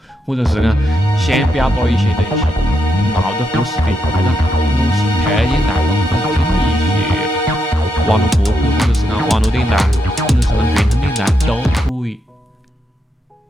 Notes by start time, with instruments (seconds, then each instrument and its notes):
0.45 acid bass D#2, string section D#4
0.59 acid bass D#2
0.70 acid bass C#2, string section A#4
0.83 acid bass D#2
0.88 string section F#5 A#5
0.95 acid bass G#2
1.19 acid bass D#2
1.32 acid bass D#3
1.44 acid bass D#2
1.57 acid bass D#1
1.68 acid bass C#2
1.82 acid bass D#2
1.93 acid bass G#2
2.06 acid bass D#2
2.18 acid bass F#2
2.31 acid bass D#3
2.42 acid bass D#2
2.55 acid bass D#1
2.67 acid bass D#2
2.91 acid bass G#2
3.05 acid bass F#2
3.16 acid bass F#2
3.54 acid bass D#3
3.78 acid bass D#2
3.90 acid bass G#2
4.03 acid bass D#2
4.14 acid bass F#2
4.27 acid bass D#2
4.39 acid bass D#2
4.52 acid bass D#2
4.64 acid bass C#2
4.77 acid bass D#2
4.88 acid bass G#2
5.13 acid bass D#2
5.26 acid bass D#3
5.37 acid bass D#2
5.50 acid bass D#1
5.62 acid bass C#2
5.75 acid bass D#2
5.87 acid bass G#2
6.00 acid bass D#2
6.11 acid bass F#2
6.24 acid bass D#3
6.36 acid bass D#2
6.49 acid bass D#1
6.60 acid bass D#2
6.85 acid bass G#2
6.98 acid bass F#2
7.09 acid bass F#2
7.47 acid bass D#3
7.72 acid bass D#2
7.83 acid bass G#2
7.96 acid bass D#2
8.08 acid bass F#2
8.21 acid bass D#2
8.32 acid bass D#2, kick, closed hi-hat
8.45 acid bass D#2, closed hi-hat
8.57 acid bass C#2
8.70 acid bass D#2
8.74 string section G#5
8.81 acid bass G#2, kick, clap, closed hi-hat
8.95 closed hi-hat
9.06 acid bass D#2
9.19 acid bass D#3
9.31 acid bass D#2, kick, closed hi-hat
9.44 acid bass D#1, closed hi-hat
9.55 acid bass D#2
9.68 acid bass D#2
9.79 acid bass G#2, kick, clap, closed hi-hat
9.93 acid bass D#2, closed hi-hat
10.05 acid bass F#2
10.18 acid bass D#3, closed hi-hat
10.29 acid bass D#2, kick, closed hi-hat
10.42 acid bass D#1, closed hi-hat
10.54 acid bass D#2
10.78 acid bass G#2, kick, clap, closed hi-hat
10.91 acid bass F#2, closed hi-hat
11.03 acid bass F#2
11.16 closed hi-hat
11.27 kick, clap, closed hi-hat
11.40 acid bass D#3, closed hi-hat
11.65 acid bass D#2, kick
11.76 acid bass G#2, kick, clap, closed hi-hat